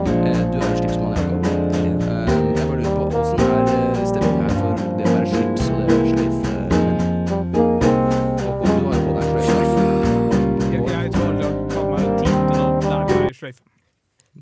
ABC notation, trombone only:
X:1
M:4/4
L:1/16
Q:1/4=108
K:Eb
V:1 name="Trombone" clef=bass
F,2 F,6 D,6 z2 | z4 G,2 B,2 C4 G,3- G,/2 G,/2 | F,2 F,6 =E,6 z2 | z4 G,2 B,2 C4 G,2 A,2 |
B,12- B,2 z2 | z4 G,2 B,2 C4 G,4 |]